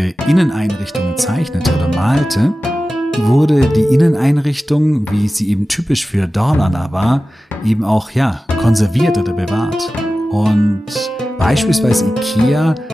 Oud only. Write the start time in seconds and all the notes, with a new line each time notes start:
0.21 E4
0.70 D4
0.95 C4
1.18 B3
1.61 B3
1.67 C4
1.93 D4
2.17 E4
2.65 F4
2.90 E4
3.14 G#4
3.63 A4
8.50 E4
8.99 F4
9.48 E4
9.72 F4
9.88 D4
9.97 E4
10.46 D4
10.88 D4
10.95 C4
11.19 B3
11.44 A3
11.50 B3
11.57 A3
11.91 B3
12.16 C4
12.41 B3